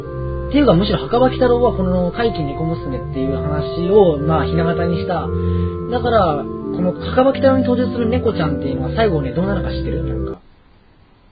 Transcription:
<<
  \new Staff \with { instrumentName = "Pipe organ" } { \time 6/8 \key f \major \tempo 4. = 58 << { c''4. g'4. | f''4 c''8 e''4 d''8 | c''8 bes'4 a'4. | \key a \minor g'16 f'16 g'16 a'16 b'16 c''16 d''8. f'16 g'16 a'16 |
b'8. c''16 d''16 b'16 c''8. b'16 a'16 g'16 | } \\ { f'8. e'16 f'16 g'16 e'8. f'16 g'16 a'16 | f'4. g'4. | g'4. f'4. | e'8 d'8 c'8 b4. |
d'8 e'8 f'8 e'4. | } >> }
  \new Staff \with { instrumentName = "Pipe organ" } { \clef bass \time 6/8 \key f \major <c, c>4. <c, c>4. | <a,, a,>16 <g,, g,>16 <a,, a,>16 <bes,, bes,>16 <c, c>16 <d, d>16 <e, e>8. <a,, a,>16 <bes,, bes,>16 <d, d>16 | <e, e>8. <f, f>16 <g, g>16 <e, e>16 <f, f>8. <e, e>16 <d, d>16 <c, c>16 | \key a \minor a4 <e, e>8 <g, g>4 <f, f>8 |
<e, e>8 <d, d>4 <c, c>4. | }
>>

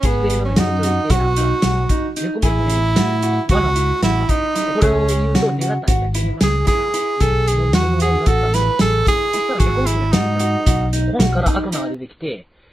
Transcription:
<<
  \new Staff \with { instrumentName = "Clean electric guitar" } { \time 9/8 \key b \mixolydian \tempo 4. = 75 gis'4 fis'8 fis'8 fis'8 dis'8 fis'8 dis'8 dis'8 | gis'4 fis'8 fis'8 fis'8 e'8 fis'8 e'8 e'8 | gis'4 fis'8 fis'8 fis'8 e'8 gis'8 e'8 e'8 | gis'4 fis'8 fis'8 fis'8 e'8 gis'8 e'8 e'8 |
gis'4 fis'8 fis'8 fis'8 dis'8 fis'8 dis'8 dis'8 | }
  \new Staff \with { instrumentName = "Tenor saxophone" } { \time 9/8 \key b \mixolydian b8. cis'16 dis'4 fis'2 r8 | e'2 fis'4 e'8 dis'4 | cis'4 r2 gis'8 gis'4 | a'8 gis'8 fis'8 gis'8 a'8 b'8 a'8 gis'4 |
fis'8 e'8 dis'4. r2 | }
  \new Staff \with { instrumentName = "Fingered electric bass" } { \clef bass \time 9/8 \key b \mixolydian gis,,4 fis,4 b,,4 b,,8 r4 | a,,4 a,4 cis,4 a,,8 r4 | cis,4 cis4 gis,,4 cis,8 r4 | b,,4 e,4 a,,4 a,,8 r4 |
gis,,4 gis,4 b,,4 b,,8 r4 | }
  \new DrumStaff \with { instrumentName = "Drums" } \drummode { \time 9/8 <hh bd>8 hh8 <hh sn>8 <hh sn>8 <hh bd sn>8 hh8 <hh sn>8 <hh bd>8 hh8 | <hh bd>8 hh8 <hh sn>8 hh8 <hh bd>8 hh8 <hh sn>8 <hh bd>8 <hh sn>8 | <hh bd>8 hh8 <hh sn>8 hh8 <hh bd>8 hh8 <hh sn>8 <hh bd sn>8 hh8 | <hh bd>8 hh8 <hh sn>8 hh8 <hh bd>8 <hh sn>8 <hh sn>8 <hh bd sn>8 hh8 |
<hh bd>8 hh8 <hh sn>8 hh8 <hh bd>8 hh8 <hh sn>8 <hh bd>8 hh8 | }
>>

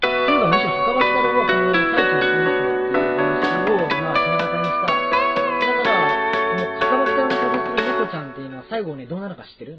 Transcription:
<<
  \new Staff \with { instrumentName = "Lead electric guitar" } { \time 4/4 \key fis \minor \tempo 4 = 124 b'8 d''8 cis''4 b'4 fis'8 e'8 | fis'8 fis'2. r8 | b'8 d''4. cis''8 cis''4 b'8 | a'2. r4 |
fis'8 r2. r8 | }
  \new Staff \with { instrumentName = "Grand piano" } { \time 4/4 \key fis \minor <b fis' e''>4 <b fis' fis''>4 <b fis' d''>8 <b fis' b'>8 <b fis' e''>4 | <b d' cis''>4 <b d' cis''>4 <b d' e''>8 <b d' cis''>8 <b d' cis''>4 | <b e' cis''>4 <b e' b'>4 <b e' cis''>8 <b e' cis''>8 <b e' cis''>4 | <a fis' cis''>4 <a fis' cis''>4 <a fis' cis''>8 <a fis' cis''>8 <a fis' cis''>4 |
<a fis' cis''>8 r2. r8 | }
  \new Staff \with { instrumentName = "Grand piano" } { \clef bass \time 4/4 \key fis \minor b,4. r2 r8 | d4. r4. fis''8 a''8 | e4. r2 r8 | cis4. r2 r8 |
fis,8 r2. r8 | }
  \new Staff \with { instrumentName = "Upright bass" } { \clef bass \time 4/4 \key fis \minor e,,8 e,,8 e,,8 e,,8 e,,8 e,,8 e,,8 e,,8 | d,8 d,8 d,8 d,8 d,8 d,8 d,8 d,8 | e,8 e,8 e,8 e,8 e,8 e,8 e,8 e,8 | fis,8 fis,8 fis,8 fis,8 fis,8 fis,8 fis,8 fis,8 |
fis,,8 r2. r8 | }
  \new DrumStaff \with { instrumentName = "Drums" } \drummode { \time 4/4 r4 r4 r4 r4 | r4 r4 r4 sn16 tommh16 toml16 tomfh16 | <hh bd>8 hh8 <hh bd>8 hh8 <hh bd>8 hh8 <hh bd>8 hh8 | <hh bd>8 hh8 <hh bd>8 hh8 <hh bd>8 hh8 <bd sn>16 tommh16 toml16 tomfh16 |
<cymc bd sn>4 r4 r4 r4 | }
>>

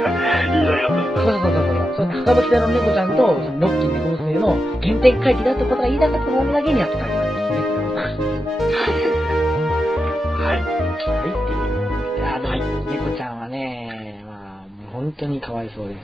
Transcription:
<<
  \new Staff \with { instrumentName = "Analog synth lead" } { \time 4/4 \key ees \major \tempo 4 = 109 f''4 ees''8 d''8 c''8 d''4 r8 | ees''8 ees''4. r2 | r4 g'8. aes'4 bes'4 d''16 | ees''2. r8 bes'8~ |
bes'2 d''4 f''8 ees''8~ | ees''8 ces''2. r8 | }
  \new Staff \with { instrumentName = "Analog polysynth" } { \time 4/4 \key ees \major <c' f' aes'>8 r16 <c' f' g'>8 r16 <c' f' aes'>8. r16 <c' f' g'>8. r8 <c' f' aes'>16 | <ees' f' bes'>8 r16 <ees' f' bes'>8 r16 <ees' f' g'>8. r16 <ees' f' c''>8. r8 <ees' f' bes'>16 | <d' f' bes'>8 r16 <d' f' bes'>8 r16 <d' f' g''>8. r8 <d' f' bes'>16 r16 <d' f' bes'>8 r16 | <ees' aes' c''>8 r16 <ees' aes' c''>8 r16 <ees' aes' c''>8. r8 <ees' aes' c''>16 r16 <ees' aes' ees''>8 r16 |
<ees' g' bes'>8 r16 <ees' g' bes'>8 r16 <ees' g' bes'>8. r8 <ees' g' bes'>16 r16 <ees' g' bes'>8 r16 | <ees' aes' ces''>8 r16 <ees' aes' ces''>8 r16 <ees' aes' ces''>8. r8 <ees' aes' ces''>16 r16 <ees' aes' ces''>8 r16 | }
  \new Staff \with { instrumentName = "Analog synth bass" } { \clef bass \time 4/4 \key ees \major f,16 r16 f,16 f,16 f,16 r16 f16 r16 f,16 r16 f,16 f,16 f,16 r16 f16 r16 | ees,16 r16 ees,16 ees,16 ees,16 r16 ees16 r16 ees,16 r16 ees,16 ees,16 ees,16 r16 ees16 r16 | bes,,16 r16 bes,,16 bes,,16 bes,,16 bes,16 bes,,16 r16 bes,,16 r16 bes,,16 bes,,16 aes,,16 r16 c,16 r16 | aes,,16 r16 aes,,16 aes,,16 aes,,16 aes,16 aes,,16 r16 aes,,16 r16 aes,,16 aes,,16 g,,16 r16 aes,,16 r16 |
ees,16 r16 ees,16 ees,16 ees,16 ees16 ees,16 r16 ees,16 r16 ees,16 ees,16 d,16 r16 f,16 r16 | aes,,16 r16 aes,,16 aes,,16 aes,,16 aes,16 aes,,16 r16 aes,,16 r16 aes,,16 aes,,16 g,,16 r16 aes,,16 r16 | }
>>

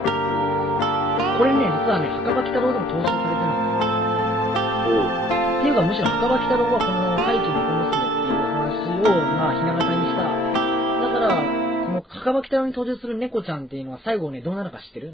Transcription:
<<
  \new Staff \with { instrumentName = "Clean electric guitar" } { \time 4/4 \key f \major \tempo 4 = 80 bes'4 a'8 g'2 r8 | bes'4 a'4 g'4 f'8. r16 | bes'4 a'8 g'4 a'4 r8 | bes'4 a'4 g'4 e'8. r16 | }
  \new Staff \with { instrumentName = "Grand piano" } { \time 4/4 \key f \major <bes d' g'>4 <bes d' f'>8 <bes d' bes'>8 <bes d' a'>4 <bes d' g'>4 | <c' f' c''>4 <c' f' a'>8 <c' f' a'>8 <c' f' a'>4 <c' f' a'>4 | <bes d' bes'>4 <bes d' a'>8 <bes d' g'>8 <bes d' a'>4 <bes d' e'>4 | <bes c' e'>4 <bes c' e'>8 <bes c' e'>8 <bes c' e'>4 <bes c' e'>4 | }
  \new Staff \with { instrumentName = "Grand piano" } { \clef bass \time 4/4 \key f \major <g, d>1 | <a, f>1 | <bes, f>1 | <c g>1 | }
  \new Staff \with { instrumentName = "String section" } { \time 4/4 \key f \major << { g'1 | a''1~ | a''1 | e'1 | } \\ { <d bes>1 | <a, f c'>1 | <d bes>1 | <c bes>1 | } >> }
>>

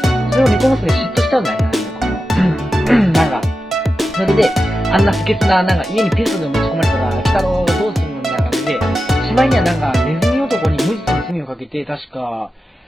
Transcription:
<<
  \new Staff \with { instrumentName = "Synth pluck" } { \time 4/4 \key b \dorian \tempo 4 = 106 fis''16 r16 d''16 fis''8 r16 e''8 d''16 r16 e''16 r8. fis''16 r16 | a''16 r8 a''16 r8 fis''16 r8. e''16 r8 e''16 r16 fis''16 | fis''16 r16 e''16 a''8 r16 fis''8 r8 e''16 r8. cis''16 r16 | a''16 r8 a''16 r8 fis''16 r8. e''16 r8 e''16 r16 fis''16 |
fis''16 r16 d''16 fis''8 r16 e''8 d''16 r16 e''16 r8. fis''16 r16 | }
  \new Staff \with { instrumentName = "Synth stab" } { \time 4/4 \key b \dorian <a b d' fis'>8. <a b d' fis'>16 r8 <a b d' fis'>16 r4. r16 <a b d' fis'>16 r16 | <a d' e' fis'>8. <a d' e' fis'>16 r8 <a d' e' fis'>16 r4. r16 <a d' e' fis'>16 r16 | <a cis' e' a'>8. <a cis' e' a'>16 r8 <a cis' e' a'>16 r4. r16 <a cis' e' a'>16 r16 | <a cis' fis' a'>8. <a cis' fis' a'>16 r8 <a cis' fis' a'>16 r4. r16 <a cis' fis' a'>16 r16 |
<b d' fis' a'>8. <b d' fis' a'>16 r8 <b d' fis' a'>16 r4. r16 <b d' fis' a'>16 r16 | }
  \new Staff \with { instrumentName = "Steel-string acoustic guitar" } { \time 4/4 \key b \dorian <b, fis'>8 a8 fis'8 a8 d'8 a8 d'8 fis'8 | fis'8 a8 fis'8 a8 d'8 a8 d'8 fis'8 | e'8 a8 e'8 a8 b16 cis'16 a8 cis'8 e'8 | <fis, cis'>8 fis8 cis'8 fis8 a8 fis8 a8 b16 cis'16 |
<b, d'>8 fis8 d'8 fis8 a8 fis8 a8 d'8 | }
  \new Staff \with { instrumentName = "Analog synth bass" } { \clef bass \time 4/4 \key b \dorian b,,8. a,,8. r2 b,,16 r16 | d,8. cis,8. r2 d,16 r16 | a,,8. gis,,8. r2 a,,16 r16 | fis,,8. e,,8. r2 fis,,16 r16 |
b,,8. a,,8. r2 b,,16 r16 | }
  \new DrumStaff \with { instrumentName = "Drums" } \drummode { \time 4/4 <hh bd>8. bd16 <hh sn>8 bd8 <hh bd>8. bd16 <hh ss sn>4 | <hh bd>8. bd16 hh8 <bd ss sn>8 <hh bd>8. bd16 <hh ss sn>8. sn16 | <hh bd>8. bd16 <hh sn>8 bd8 <hh bd>8. <bd ss>16 <hh ss sn>4 | <hh bd>8. bd16 hh8 <bd ss sn>8 <hh bd>8. bd16 <hh ss sn>8. sn16 |
<hh bd>8. bd16 <hh sn>8 bd8 <hh bd>8. bd16 <hh ss sn>4 | }
>>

